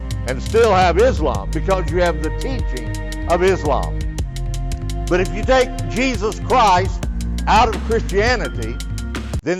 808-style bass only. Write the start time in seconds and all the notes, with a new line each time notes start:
Already playing: A#1
0.46 D#2
0.82 C2
1.35 G#1
1.88 A#1
2.23 F#1
3.30 A#1
3.65 G#1
4.19 F1
4.72 G#1
5.08 D#1
6.14 G#1
6.50 F1
6.85 C2
7.03 A#1
7.56 C2
7.92 G#1
8.98 C2
9.33 A#1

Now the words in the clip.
and still have Islam because you have the teaching of Islam. But if you take Jesus Christ out of Christianity, then